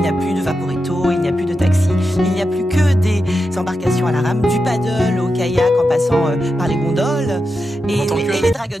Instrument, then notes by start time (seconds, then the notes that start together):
nylon-string guitar
Already playing: F#2 F#3 C#4 G#4
0.18 C#4
0.46 C#3 F#4
0.76 C#4
1.04 F#3 F4
1.32 C#4
1.60 F#2 D#4
1.90 F#3
2.16 F#3 F#4
2.72 F#2 D#4
3.28 F#3
3.85 B2 F#3 D#4 F#4
4.43 F#3 G#4
4.71 F#4
4.99 F#3 F#4
5.55 A#2 B4
5.84 B2
6.11 C#3 G#3 C#4 F4 A#4
6.41 F4
6.67 G#3 G#4
6.98 F4
7.26 G#2
7.56 F4
7.84 G#3
8.14 C#4
8.42 F#2 A#4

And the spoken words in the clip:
n'y a plus de vaporito, il n'y a plus de taxi, il n'y a plus que des embarcations à la rame, du paddle au kayak en passant euh, par les gondoles et, les dragon